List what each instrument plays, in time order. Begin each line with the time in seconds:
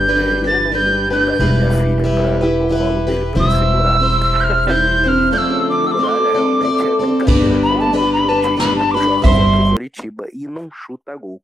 Already playing: upright bass G1, tin whistle G6
0.07 twelve-string acoustic guitar G3 D4 G4 B4
0.44 twelve-string acoustic guitar D4 G4 B4, tin whistle A6
0.72 twelve-string acoustic guitar G3 D4 G4 B4, tin whistle G6
1.10 twelve-string acoustic guitar D4 G4 B4, tin whistle G6
1.39 upright bass E1, twelve-string acoustic guitar E3 G3 E4 G4 B4
2.04 twelve-string acoustic guitar G3 E4 G4 B4
2.41 twelve-string acoustic guitar E4 G4 B4
2.69 twelve-string acoustic guitar G3 E4 G4 B4
3.07 twelve-string acoustic guitar E4 G4 B4
3.35 upright bass E1, twelve-string acoustic guitar E3 G3 C4 E4 C5
3.40 tin whistle E6
4.00 twelve-string acoustic guitar G3 C4 E4 C5
4.41 tin whistle F6 G6
4.68 twelve-string acoustic guitar G3 C4 E4 C5, tin whistle G6
5.04 twelve-string acoustic guitar C4 E4 C5, tin whistle G6
5.08 tin whistle F6
5.31 twelve-string acoustic guitar F3 A3 C4 A4 D5, tin whistle G6
5.38 tin whistle E6
5.70 tin whistle D6
5.87 tin whistle E6
5.91 tin whistle D6
5.98 twelve-string acoustic guitar A3 C4 A4 D5
6.04 tin whistle C6
6.08 tin whistle D6
6.35 twelve-string acoustic guitar C4 A4 D5
6.61 twelve-string acoustic guitar A3 C4 A4 D5
6.99 twelve-string acoustic guitar C4 A4 D5
7.27 upright bass G1, twelve-string acoustic guitar G3 B3 D4 G4 B4, resonator guitar played with a steel bar D5, kick, crash
7.63 tin whistle B5
7.80 tin whistle A5
7.92 twelve-string acoustic guitar B3 D4 G4 B4, ride
7.97 tin whistle B5
8.13 tin whistle B5
8.29 twelve-string acoustic guitar D4 G4 B4, tin whistle A5
8.44 tin whistle B5
8.57 twelve-string acoustic guitar B3 D4 G4 B4, tin whistle B5, snare, ride
8.76 tin whistle A5
8.91 twelve-string acoustic guitar B4, tin whistle B5 D6
8.96 twelve-string acoustic guitar D4 G4, ride
9.22 upright bass G1, twelve-string acoustic guitar G3 C4 E4 C5, resonator guitar played with a steel bar E5, tin whistle C6, kick, ride